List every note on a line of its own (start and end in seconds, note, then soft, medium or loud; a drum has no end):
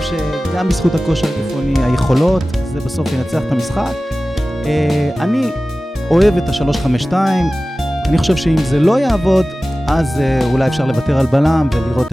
0.00 0.10 F1 medium
0.00 0.67 G#3 medium
0.00 0.28 D#4 medium
0.00 0.67 F4 medium
0.00 1.48 G4 medium
0.00 0.29 C5 loud
0.00 0.68 C5 medium
0.19 0.29 G#1 medium
0.19 ride medium
0.33 0.47 C5 medium
0.44 0.55 F2 loud
0.44 0.62 D#4 medium
0.44 0.73 A#4 medium
0.44 ride medium
0.69 1.02 G#1 loud
0.69 2.50 G#3 medium
0.69 0.88 F4 loud
0.69 2.50 F4 medium
0.69 2.51 A#4 medium
0.69 2.02 C5 medium
0.69 kick loud
0.69 ride medium
0.96 1.32 D#4 medium
0.96 ride medium
1.10 1.21 G#1 loud
1.23 snare loud
1.23 ride medium
1.36 1.47 G#2 medium
1.49 1.67 F4 medium
1.49 snare soft
1.49 ride medium
1.62 1.93 F1 medium
1.75 2.11 D#4 medium
1.75 2.24 F4 loud
1.75 kick loud
1.75 ride medium
2.02 2.12 G#1 medium
2.02 ride medium
2.15 snare medium
2.28 2.38 G#1 loud
2.28 2.46 C#4 medium
2.28 mid tom medium
2.41 floor tom loud
2.52 2.85 A#1 medium
2.52 4.33 A#3 medium
2.52 2.72 C#4 medium
2.52 4.34 F4 medium
2.52 4.66 C#5 medium
2.52 4.34 C#5 medium
2.52 kick loud
2.52 closed hi-hat medium
2.80 3.16 C#4 medium
2.80 closed hi-hat medium
2.94 3.25 F2 medium
3.06 snare medium
3.06 closed hi-hat medium
3.32 3.63 A#2 medium
3.32 3.51 D#4 medium
3.32 closed hi-hat medium
3.59 3.94 C#4 medium
3.59 snare soft
3.59 closed hi-hat medium
3.72 3.92 A#1 medium
3.86 snare soft
3.86 closed hi-hat medium
4.11 4.32 A#1 medium
4.11 4.29 C#4 medium
4.11 closed hi-hat medium
4.36 4.69 A#1 medium
4.36 6.17 A#3 medium
4.36 4.55 D#4 medium
4.36 6.17 F4 medium
4.36 6.18 A#4 medium
4.36 kick loud
4.36 closed hi-hat medium
4.64 4.99 C#4 medium
4.64 5.19 F5 loud
4.64 closed hi-hat medium
4.76 5.08 F2 medium
4.90 snare medium
4.90 closed hi-hat medium
5.16 5.47 A#2 loud
5.16 5.34 F4 medium
5.16 5.42 D#5 medium
5.16 closed hi-hat soft
5.42 5.78 D#4 medium
5.42 5.97 D#5 medium
5.42 closed hi-hat medium
5.55 5.76 A#1 medium
5.69 closed hi-hat medium
5.95 6.21 A#1 loud
5.95 6.13 C#4 medium
5.95 6.23 C#5 medium
5.95 closed hi-hat medium
6.19 6.52 C#2 medium
6.19 8.00 C#3 medium
6.19 8.01 A#3 medium
6.19 6.39 C#4 medium
6.19 8.02 F4 medium
6.19 7.00 F5 medium
6.19 kick loud
6.19 closed hi-hat medium
6.48 6.83 C#4 medium
6.48 closed hi-hat medium
6.61 6.92 G#1 medium
6.74 snare loud
6.74 closed hi-hat medium
7.00 7.31 C#3 loud
7.00 7.18 D#4 medium
7.00 closed hi-hat medium
7.25 7.62 C#4 medium
7.25 7.54 G#5 loud
7.25 closed hi-hat medium
7.40 7.60 C#2 medium
7.52 7.78 G5 medium
7.52 closed hi-hat medium
7.79 7.99 C#2 medium
7.79 7.96 C#4 medium
7.79 8.33 F5 loud
7.79 closed hi-hat medium
8.03 8.36 C#2 medium
8.03 9.83 C#3 medium
8.03 9.84 A#3 medium
8.03 8.23 D#4 medium
8.03 9.85 F4 medium
8.03 kick loud
8.03 closed hi-hat medium
8.31 8.67 C#4 medium
8.31 8.56 C#5 medium
8.31 closed hi-hat medium
8.45 8.75 G#1 medium
8.57 9.12 C#5 medium
8.57 snare medium
8.57 closed hi-hat medium
8.84 9.14 C#3 medium
8.84 9.01 F4 medium
8.84 closed hi-hat soft
9.09 9.45 D#4 medium
9.09 9.64 D#5 medium
9.09 kick loud
9.09 closed hi-hat medium
9.23 9.43 C#2 medium
9.36 closed hi-hat medium
9.62 9.88 C#2 medium
9.62 9.80 C#4 medium
9.62 9.91 F5 medium
9.62 snare soft
9.62 closed hi-hat medium
9.87 10.19 D#2 medium
9.87 11.67 D#3 medium
9.87 11.68 A#3 medium
9.87 10.06 D#4 medium
9.87 12.08 D#4 medium
9.87 11.68 G4 medium
9.87 10.94 G5 medium
9.87 kick loud
9.87 closed hi-hat medium
10.14 10.50 D#4 medium
10.14 closed hi-hat medium
10.28 10.59 A#1 medium
10.41 snare loud
10.41 closed hi-hat medium
10.67 10.98 D#3 loud
10.67 10.85 F4 medium
10.67 closed hi-hat soft
10.93 11.28 D#4 medium
10.93 11.42 D#5 medium
10.93 closed hi-hat medium
11.06 11.27 D#2 medium
11.20 closed hi-hat medium
11.45 11.66 D#2 loud
11.45 11.63 D#4 medium
11.45 closed hi-hat medium
11.71 12.03 D#2 medium
11.71 12.08 D#3 medium
11.71 12.08 A#3 medium
11.71 11.89 F4 loud
11.71 12.08 F4 medium
11.71 12.00 C#5 loud
11.71 kick loud
11.71 closed hi-hat medium
11.98 12.08 D#4 medium
11.98 12.08 D#5 medium
11.98 closed hi-hat medium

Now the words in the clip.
שגם בזכות הכושר הגפוני, היכולות, זה בסוף ינצח את המשחק. אה, אני אוהב את ה-352, אני חושב שאם זה לא יעבוד, אז אה, אולי אפשר לוותר על בלם ולראות